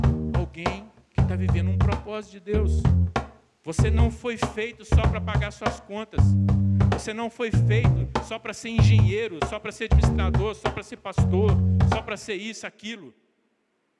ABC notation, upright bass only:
X:1
M:4/4
L:1/16
Q:"Swing 16ths" 1/4=96
K:Ebmix
V:1 name="Upright bass" clef=bass
E,,2 z4 z _G,,4- G,, z4 | E,,2 F,, z4 z E,,2 z4 z =E,, | F,,2 z4 z G,,4- G,, z4 | B,,,2 _C,, z4 z A,,,2 z4 z =D,, |
E,,2 z4 z _G,,4- G,, z4 |]